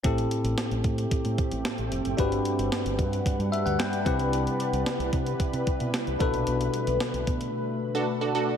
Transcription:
<<
  \new Staff \with { instrumentName = "Analog polysynth" } { \time 4/4 \key a \dorian \tempo 4 = 112 r1 | r1 | r1 | r2 r8. <d' fis' a'>16 r16 <d' fis' a'>16 <d' fis' a'>8 | }
  \new Staff \with { instrumentName = "Tine electric piano" } { \time 4/4 \key a \dorian << { r1 | r2 r8 e''16 fis''16 g''4 | r1 | r1 | } \\ { <c' e' g' a'>1 | <d' fis' g' b'>2.~ <d' fis' g' b'>8 <c' e' g' b'>8~ | <c' e' g' b'>2.~ <c' e' g' b'>8 <d' fis' a' b'>8~ | <d' fis' a' b'>2.~ <d' fis' a' b'>8 r8 | } >> }
  \new Staff \with { instrumentName = "Tine electric piano" } { \clef bass \time 4/4 \key a \dorian a,4. r2 r8 | g,4. r2 c8~ | c4 r2 r8 b,8~ | b,4 r2. | }
  \new Staff \with { instrumentName = "Ambient pad" } { \time 4/4 \key a \dorian <a c' g'>1 | <g d' b' fis''>2.~ <g d' b' fis''>8 <c e' b'>8~ | <c e' b'>2.~ <c e' b'>8 <d a>8~ | <d a>1 | }
  \new Staff \with { instrumentName = "Fingered electric bass" } { \clef bass \time 4/4 \key a \dorian a,,8 r16 a,,16 r16 a,,16 a,8 r16 a,16 r16 a,,16 r16 a,,16 f,,16 fis,,16 | g,,8 r16 g,,16 r16 g,,16 g,8 r16 g,16 r16 d,16 r8 c,8~ | c,8 r16 c,16 r16 c,16 c8 r16 c16 r16 b,16 r16 c,16 b,,16 bes,,16 | b,,8 r16 b,,16 r16 b,,16 b,8 r2 | }
  \new DrumStaff \with { instrumentName = "Drums" } \drummode { \time 4/4 <hh bd>16 hh16 hh16 hh16 <hh sn>16 hh16 <hh bd>16 hh16 <hh bd>16 hh16 <hh bd>16 hh16 <hh sn>16 hh16 hh16 hh16 | <hh bd>16 hh16 hh16 hh16 <hh sn>16 hh16 <hh bd>16 hh16 <hh bd>16 hh16 hh16 hh16 <hh sn>16 hh16 <hh bd>16 hh16 | hh16 hh16 hh16 hh16 <hh sn>16 hh16 <hh bd>16 hh16 <hh bd>16 hh16 <hh bd>16 hh16 <hh sn>16 hh16 <hh bd>16 hh16 | hh16 hh16 hh16 hh16 <hh sn>16 hh16 <hh bd>16 hh16 r4 r4 | }
>>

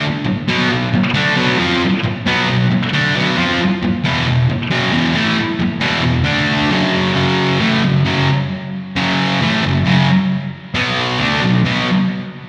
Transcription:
\new Staff \with { instrumentName = "Distorted electric guitar" } { \clef bass \time 4/4 \key fis \minor \tempo 4 = 134 r4 <b, fis b>8 <b, fis>8 r8 <d a d'>8 <b, fis b>8 <eis bis eis'>8 | r4 <b, fis b>8 <b, fis>8 r8 <d a d'>8 <b, fis b>8 <eis bis eis'>8 | r4 <e, b, e>8 <e, b,>8 r8 <fis, cis fis>8 <e, b, e>8 <a, e a>8 | r4 <e, b, e>8 <e, b,>8 <d a d'>4 <fis, cis fis>4 |
<fis, cis fis>4 <a, e a>8 <fis, cis>8 <fis, cis fis>8 r4. | <fis, cis fis>4 <a, e a>8 <fis, cis>8 <fis, cis fis>8 r4. | <b, fis b>4 <d a d'>8 <b, fis>8 <b, fis b>8 r4. | }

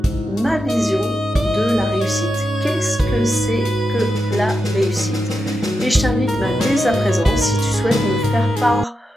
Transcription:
<<
  \new Staff \with { instrumentName = "Soprano saxophone" } { \time 9/8 \key gis \minor \tempo 4. = 61 r4 dis''4 dis''4 cis''4. | b'2.~ b'8 r4 | r8 ais'16 b'16 cis''16 dis''8 cis''16 b'16 ais'8 gis'16 b'8 ais'8 gis'8 | }
  \new Staff \with { instrumentName = "Vibraphone" } { \time 9/8 \key gis \minor e'8 cis'8 e'8 cis'8 e'8 e'8 dis'8 cis'8 fis'8 | fis'8 dis'8 fis'8 dis'8 fis'8 fis'8 dis'8 cis'8 fis'8 | dis'8 e'8 dis'8 fis'8 dis'8 cis'8 dis'8 dis'8 dis'8 | }
  \new Staff \with { instrumentName = "Analog synth bass" } { \clef bass \time 9/8 \key gis \minor gis,1~ gis,8 | gis,1~ gis,8 | gis,8. b,8 r16 gis,8 r16 gis,8. cis8 gis,8 r16 gis,16 | }
  \new DrumStaff \with { instrumentName = "Drums" } \drummode { \time 9/8 <hh bd>8 hh8 hh8 hh8 <hh bd>8 hh8 hh8 hh8 hh8 | <hh bd>8 hh8 hh8 sn16 sn16 sn16 sn16 sn16 sn16 sn16 sn16 sn16 sn16 sn16 sn16 | <hh bd>8 hh8 <hh sn>8 hh8 <hh bd>8 hh8 <hh sn>8 hh8 <hh sn>8 | }
>>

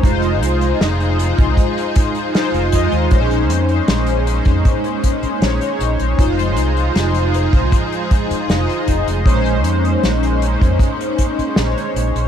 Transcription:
<<
  \new Staff \with { instrumentName = "Analog polysynth" } { \time 4/4 \key bes \minor \tempo 4 = 78 <aes ees' f' c''>4. <aes ees' f' c''>4. <aes ees' f' c''>8 <aes ees' f' ees''>8 | <aes des' ees' c''>4. <aes des' ees' c''>4. <aes des' ees' des''>4 | <aes ees' f' c''>4. <aes ees' f' c''>4. <aes ees' f' ees''>4 | <aes des' ees' c''>4. <aes des' ees' c''>4. <aes des' ees' des''>4 | }
  \new Staff \with { instrumentName = "String section" } { \time 4/4 \key bes \minor <f ees' aes'>1 | <aes bes des'>1 | <f ees' aes'>1 | <aes bes des'>1 | }
  \new Staff \with { instrumentName = "Fingered electric bass" } { \clef bass \time 4/4 \key bes \minor f,,8 c,16 r16 f,,8. c,16 r4 r16 f,,16 f,16 ees,16 | bes,,8 f,16 r16 bes,,8. f,16 r4 bes,,16 r16 bes,,16 bes,,16 | f,,8 c,16 r16 f,,8. c,16 r4 f,,16 r16 f,,16 f,,16 | bes,,8 f,16 r16 bes,,8. f,16 r4 bes,,16 r16 bes,,16 bes,,16 | }
  \new DrumStaff \with { instrumentName = "Drums" } \drummode { \time 4/4 <hh bd>16 hh16 hh16 hh16 <hh sn>16 hh16 hh16 <hh bd>16 <hh bd>16 hh16 <hh bd>16 hh16 <hh sn>16 hh16 <hh bd>16 hh16 | <hh bd>16 hh16 hh16 hh16 <hh sn>16 hh16 hh16 <hh bd>16 <hh bd>16 hh16 <hh bd>16 hh16 <hh sn>16 hh16 hh16 hh16 | <hh bd>16 hh16 hh16 hh16 <hh sn>16 hh16 hh16 <hh bd>16 <hh bd>16 hh16 <hh bd>16 hh16 <hh sn>16 hh16 <hh bd>16 hh16 | <hh bd>16 hh16 hh16 hh16 <hh sn>16 hh16 hh16 <hh bd>16 <hh bd>16 hh16 <hh bd>16 hh16 <hh sn>16 hh16 hh16 hh16 | }
>>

